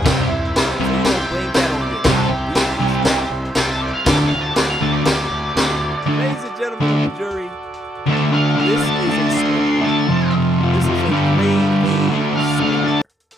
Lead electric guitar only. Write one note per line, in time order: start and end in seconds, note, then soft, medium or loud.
0.06 0.18 G4 loud
0.16 0.27 D4 medium
0.27 0.78 E4 loud
1.07 1.80 G5 loud
1.81 2.06 D5 loud
2.06 2.19 C5 loud
2.18 2.28 A4 medium
2.28 3.27 G4 loud
3.60 3.70 G5 loud
3.70 3.82 A5 medium
3.81 3.93 D5 medium
3.93 4.06 F5 medium
4.04 4.18 A5 medium
4.16 4.28 D5 loud
4.28 4.42 F5 medium
4.41 4.55 A5 loud
4.54 4.69 D5 medium
4.69 4.82 F5 medium
4.81 4.94 A5 medium
4.92 5.02 D5 medium
5.03 6.52 D5 loud
8.34 8.58 F5 loud
8.59 8.83 F5 medium
8.82 9.32 A5 loud
9.33 9.82 C6 medium
9.85 10.33 A5 medium
12.36 12.58 F5 loud
12.59 12.84 F5 loud
12.86 13.02 A5 loud